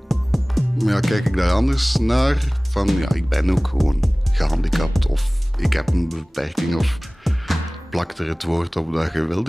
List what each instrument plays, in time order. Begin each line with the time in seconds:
0.11 808-style bass B1, kick, closed hi-hat
0.34 808-style bass B1, kick, closed hi-hat
0.57 808-style bass B2, closed hi-hat
0.81 closed hi-hat
1.03 snare, closed hi-hat
1.26 808-style bass B1, kick, closed hi-hat
1.49 closed hi-hat
1.73 closed hi-hat
1.96 808-style bass B1, kick, closed hi-hat
2.19 closed hi-hat
2.42 closed hi-hat
2.65 closed hi-hat
2.88 snare, closed hi-hat
3.11 808-style bass B1, kick, closed hi-hat
3.34 closed hi-hat
3.57 808-style bass B1, kick, closed hi-hat
3.80 808-style bass E1, kick, closed hi-hat
4.03 808-style bass E1, kick, closed hi-hat
4.26 808-style bass E1, closed hi-hat
4.50 closed hi-hat
4.73 snare, closed hi-hat
4.96 808-style bass E1, kick, closed hi-hat
5.19 closed hi-hat
5.42 closed hi-hat
5.65 kick, closed hi-hat
5.88 kick, closed hi-hat
6.11 closed hi-hat
6.35 closed hi-hat
6.57 snare, closed hi-hat
6.80 kick, closed hi-hat
7.03 closed hi-hat
7.26 kick, closed hi-hat
7.49 snare, clap, floor tom